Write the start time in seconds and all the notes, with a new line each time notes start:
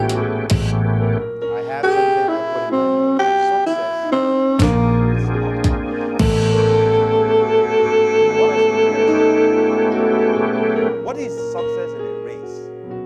Already playing: A1 A3 B3 C#4 G4
0.09 closed hi-hat
0.50 A1 A3 B3 C#4 G4, kick, closed hi-hat, crash
1.84 G4
2.28 E4
2.72 C4
3.19 G4
3.66 E4
4.12 C4
4.58 A#1 A#3 C4 D4 G#4, kick, closed hi-hat
4.62 A#3, snare
5.64 kick, closed hi-hat
6.19 A1 A3 B3 C#4 G4 A4, kick, crash